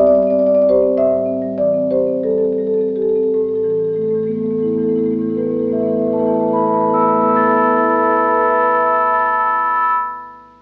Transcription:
marimba
Already playing: A2
0.00 C4 D5
0.07 D5
0.13 G3 D5
0.23 D5
0.27 C4 D5
0.39 G3 D5
0.46 D5
0.55 C4 D5
0.62 D5
0.69 G4 C5
0.83 C4
0.97 A2 E5
1.12 G3
1.26 C4
1.42 G3
1.58 E3 D5
1.74 C4
1.90 G4 C5
2.07 C4
2.23 G3 A4
2.31 A4
2.38 C4 A4
2.45 A4
2.53 A4
2.58 G3 A4
2.67 A4
2.74 A4
2.78 C4 A4
2.88 A4
2.96 G4 A4
3.02 A4
3.09 A4
3.15 C4 A4
3.23 A4
3.34 A2 A4
3.41 A2 A4
3.49 A4
3.54 A2 A4
3.63 A2 E3 A4
3.70 E3 A4
3.75 A2 A4
3.80 E3
3.84 A2 E3 A4
3.93 A2 E3 A3 A4
4.01 A2 A3 A4
4.05 E3 A4
4.11 A2 A3
4.15 E3 A4
4.19 A3
4.23 A2 E3 A3 A4
4.27 B3 A4
4.32 A2 E3 A3 B3
4.39 E3 A4
4.43 A2 A3 B3 A4
4.50 E3 A3 B3 A4
4.57 A2 E3 A3 B3 A4
4.63 A3 B3 E4
4.68 A2 E3 E4 A4
4.73 A3 B3 A4
4.78 A2 E3 B3 E4
4.82 A3 A4
4.87 A2 E3 A3 B3 E4
4.91 A4
4.95 A2 E3 A3 B3 E4 A4
5.04 E3 A3 B3 E4 A4
5.09 A2 B3 E4
5.13 E3 A3 A4
5.18 A2 E3 A3 B3 E4 A4
5.27 A2 E3 A3 B3 E4 A4
5.35 A2 A3 B3 E4 A4 B4
5.39 E3 B3 B4
5.45 A2 E3 A3 E4 A4
5.49 B3 A4 B4
5.54 E3 A3 E4 B4
5.59 A2 A3 B3 E4 A4
5.64 E3 B3 A4 B4
5.70 A2 E3 A3 E4 B4 E5
5.74 B3 A4
5.78 A2 E3 A3 E4 A4 B4 E5
5.83 A3 B3 B4 E5
5.88 E3 B3 E4 A4
5.92 A2 A3 E4 B4 E5
5.97 E3 B3 A4 E5
6.02 A2 A3 E4 A4 B4
6.06 E3 A3 B3 B4 E5
6.11 A2 B3 E4 A4 E5 A5
6.17 E3 A3 B3 E4 A4 B4 E5 A5
6.22 A2 E3 A3 B4
6.27 B3 E4 A4 E5 A5
6.31 A2 E3 A3 E4 A4 B4 E5 A5
6.36 B3 A5
6.40 A2 E3 A3 B3 E4 A4 B4 E5
6.47 A3 E4 A4 B4 E5 A5
6.51 A2 E3 B3 A4 B4 E5 A5 B5
6.56 A3 B3 E4 A5 B5
6.62 A2 E3 A3 E4 A4 B4 E5
6.66 B3 A4 B4 E5 A5 B5
6.71 A2 E3 A3 B3 E4 A5 B5
6.76 A4 B4 E5 B5
6.81 E3 A3 B3 E4 B4 E5 A5
6.85 E3 A3 B3 E4 A4 A5 B5
6.90 A4 B4 E5 E6
6.94 E3 A3 B3 E4 E5 A5 B5
6.98 A4 B4 A5 B5 E6
7.03 A3 B3 E4 B4 E5
7.07 A4 E5 A5 B5 E6
7.11 A3 B3 E4 B4 A5 B5 E6
7.16 B3 A4 E5 B5
7.21 A3 E4 A4 B4 E5 A5 E6
7.25 B3 B4 E5 A5 B5 E6
7.30 A3 E4 A4 B5
7.34 B3 B4 E5 A5 E6 A6
7.38 A3 B3 E4 A4 A5 B5 E6
7.43 A4 B4 E5 B5 A6
7.48 B3 E4 E5 A5 E6 A6
7.52 E4 A4 B4 B5 E6
7.56 B3 B4 E5 A5 B5 A6
7.62 B3 E4 A4 E5 A5 B5 E6 A6
7.66 A4 B4 E6
7.70 E4 B4 E5 A5 B5 A6
7.76 E4 A4 B4 E5 A5 B5 E6 A6
7.83 A4 E5 A5 B5 E6 A6
7.88 E4 B4 A5 B5 E6 A6
7.92 A4 B4 E5 E6
7.96 E4 A4 E5 A5 B5 A6
8.03 E4 B4 A5 B5 E6 A6
8.07 A4 B4 E5 A5 E6 A6
8.11 A4 E5 B5
8.16 B4 A5 B5 E6 A6
8.20 A4 B4 E5 A5 B5 E6 A6
8.28 A4 B4 E5 A5 B5 E6 A6
8.34 B4 E5 A5 B5 E6 A6
8.39 A4 E5 A6
8.43 B4 A5 B5 E6
8.47 E5 A5 B5 E6 A6
8.52 B4 E5 A6
8.56 B4 A5 B5 E6
8.60 E5 A5 B5 A6
8.65 B4 B5 E6 A6
8.69 B4 E5 A5 E6
8.74 E5 B5 A6
8.78 A5 B5 E6 A6
8.83 E5 A5 B5 E6 A6
8.90 E5 A5 E6
8.94 E5 B5 A6
8.98 A5 B5 E6 A6
9.03 E5 A5 E6
9.07 E5 B5 A6
9.11 A5 B5 E6 A6
9.18 A5 B5 E6 A6
9.24 A5 B5 E6 A6
9.32 A5 B5 E6 A6
9.38 A5 B5 E6 A6
9.44 A5 B5 E6 A6
9.51 A5 B5 E6 A6
9.57 B5 E6 A6
9.63 B5 E6 A6
9.69 B5 E6
9.74 B5 E6 A6
9.81 B5 E6 A6
9.87 B5 E6 A6

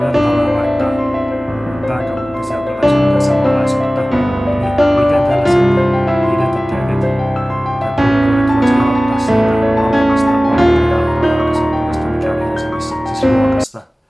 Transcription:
grand piano
Already playing: E2 B2 G#3 B3 B4 E5 B5 D6
0.01 D5
0.14 A1 D4
0.32 E2
0.47 C5
0.63 E5
0.80 C4 E6
0.98 C6
1.14 E5
1.31 C5
1.48 A1
1.66 E2
1.83 C5
2.00 E5
2.17 E6
2.34 C6
2.51 E5
2.67 C5
2.83 C2 D4
3.00 G2
3.16 C5
3.30 E5
3.44 C4 E6
3.64 C6
3.80 E5
3.97 C5
4.11 G1 B3
4.29 D2
4.47 D5
4.63 G5
4.78 D4 F6
4.97 D6
5.13 G5
5.30 F5
5.45 C2 F4
5.61 G2
5.77 C5
5.94 G5
6.07 E4 E6
6.23 C6
6.40 G5
6.56 E5
6.72 C2
6.87 G2
7.03 C5
7.19 G5
7.36 E6
7.50 C6
7.66 G5
7.81 E5
7.98 A1 C#4
8.14 E2
8.31 C#5
8.49 A5
8.62 B3 G#6
8.80 C#6
8.95 A5
9.12 G#5
9.28 A1 A3
9.45 E2
9.62 C#5
9.77 A5
9.93 C#4 G#6
10.10 C#6
10.27 A5
10.45 G#5
10.53 D#2
10.58 D#1 F4
10.75 A#2
10.90 C#5
11.08 A#5
11.23 D#4 G6
11.40 C#6
11.56 A#5
11.73 G5
11.89 D#2
12.05 A#2
12.23 C#5
12.41 A#5
12.56 G6
12.72 C#6
12.91 A#5
13.05 G5
13.22 G#1 C4
13.41 D#2
13.57 D#5

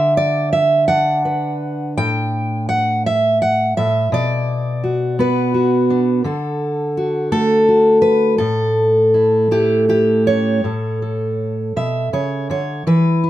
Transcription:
steel-string acoustic guitar
Already playing: D3 E5
0.17 D5
0.53 E5
0.88 D4 F#5
1.25 B4
1.97 A2 G5
2.69 F#5
3.06 E5
3.42 F#5
3.77 A2 E5
4.12 B2 D5
4.84 F#4
5.19 B3 B4
5.54 F#4
5.90 D4
6.24 D3 A4
6.97 F#4
7.32 A3 A4
7.69 F#4
8.02 B4
8.38 A2 A4
9.14 E4
9.51 A3 E4 G4
9.89 E4 G4
10.27 C#4 C#5
10.64 A2 A4
11.02 A4
11.76 B2 E5
12.13 C#3 C#5
12.50 D3 C#5
12.87 E3 B4
13.24 E4

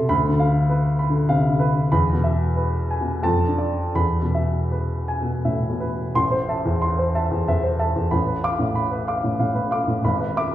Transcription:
grand piano
Already playing: F2 B2 C3 A4 E5 A5 C6
0.09 D2 B5
0.29 D3
0.39 F5
0.70 B4
0.99 B5
1.09 D3
1.29 C3 F5
1.49 D3
1.60 B4
1.92 E2 B5
2.13 B2
2.24 E5
2.57 B4
2.91 G#5
3.01 B2
3.23 F2 A5
3.47 D4
3.58 D5
3.95 E2 B5
4.22 B2
4.35 E5
4.72 B4
5.08 G#5
5.21 B2
5.45 A2 E5
5.69 B2
5.80 B4
6.15 A1 C6
6.31 C5
6.49 E5 A5
6.65 E2
6.82 C6
6.99 C5
7.15 E5 A5
7.31 E2
7.48 E2 E5
7.64 C5
7.79 E5 A5
7.96 E2
8.11 A1 B5
8.27 B4
8.44 F5 D6
8.59 A2
8.75 B5
8.91 B4
9.07 F5 D6
9.24 A2
9.40 A2 F5
9.55 B4
9.71 F5 D6
9.87 A2
10.04 G#1 B5
10.20 B4
10.37 E5 D6

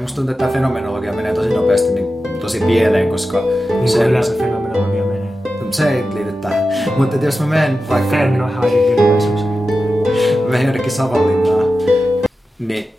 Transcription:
nylon-string guitar
0.39 E2 G4
1.13 A4
1.51 B3 E4 B4
2.25 C5
2.61 F#2 B3 D#4 A4
3.33 B4
3.69 E2 G3 E4 A4
4.40 G4
4.74 G2 B4
5.45 C5
5.81 G3 D4 D5
6.51 E5
6.87 A2 F#3 D4 C5
7.55 D5
7.90 G2 G3 D4 C5
8.62 B4
8.97 G#2 E3 D4 G#4
9.68 A4
10.05 A2 A3 C4 B4
10.79 C5
11.15 F#2 C4 D4 A4
11.87 B4

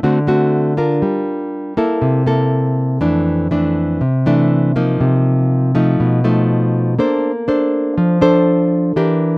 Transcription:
nylon-string guitar
0.03 D3 A3 C4 F#4
0.27 A3 C4 F#4
0.77 D4 F4 A#4
1.02 G3
1.77 A#3 E4 A4
2.02 C3
2.26 A#3 E4 A4
3.01 F2 E3 A3 D4
3.51 E3 A3 D4
4.01 C3
4.26 E3 A3 D4
4.76 F3 A#3 D#4
5.01 C3
5.75 F3 A3 D#4
6.00 B2
6.24 F3 A3 D#4
6.99 A#3 D4 A4 C5
7.48 D4 A4 C5
7.98 F3
8.21 D4 A4 C5
8.96 E3 D4 G4 A#4

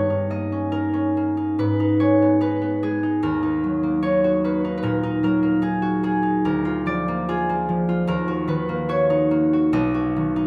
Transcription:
harp
Already playing: G2 C#5 D#5
0.10 D#4
0.30 A#3 D#5
0.52 C#4
0.72 D#4 A#4
0.93 C#4
1.17 A#3
1.37 D#4
1.59 G#2 B4
1.80 D#4
2.00 G#3 C#5
2.22 B3
2.41 D#4 B4
2.62 B3
2.83 G#3 G#4
3.03 D#4
3.23 D#2 A#4
3.43 D#4
3.64 F#3
3.83 A#3
4.02 D#4 C#5
4.24 F#4
4.44 A#3 B4
4.65 D#4
4.78 B4
4.83 A#2 A#4
5.03 D#4
5.23 F#3 A#4
5.43 A#3
5.62 D#4 G#4
5.82 F#4
6.03 A#3 G#4
6.23 D#4
6.45 D2 A#4
6.65 F4
6.86 F3 D5
7.08 A#3
7.29 F4 G#4
7.49 A#3
7.69 F3
7.89 F4
8.07 D#2 A#4
8.28 F#4
8.47 D#3 B4
8.69 A#3
8.89 F#4 C#5
9.10 D#4
9.31 A#3
9.53 F#4
9.73 B1 D#5
9.94 F#4
10.16 D#3
10.36 D#4

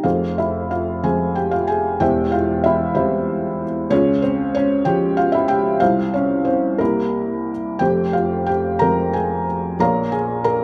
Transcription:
felt piano
0.04 F1 F2 F4 G#4 C5 F5
0.38 E4 E5
0.71 F4 F5
1.03 F3 G#3 C4 G#4 G#5
1.35 G4 G5
1.51 F4 F5
1.67 G#4 G#5
2.00 E1 E2 G4 C5 E5 G5
2.32 F4 F5
2.64 E4 E5
2.95 E3 G3 C4 E4 C5
3.90 C#2 C#4 F4 G#4 C#5
4.22 C4 C5
4.55 C#4 C#5
4.85 F3 G#3 C#4 G4 G5
5.17 F4 F5
5.32 E4 E5
5.48 G4 G5
5.80 C2 F4 C5 F5
6.14 C#4 C#5
6.45 C4 C5
6.78 C2 A#3 E4 G4 A#4
7.79 F1 F2 G4 C5 G5
8.13 F4 F5
8.46 G4 G5
8.79 F3 G#3 C4 A#4 A#5
9.13 G#4 G#5
9.80 A#1 A#2 A#4 C#5 F5 A#5
10.12 G#4 G#5
10.44 A#4 A#5

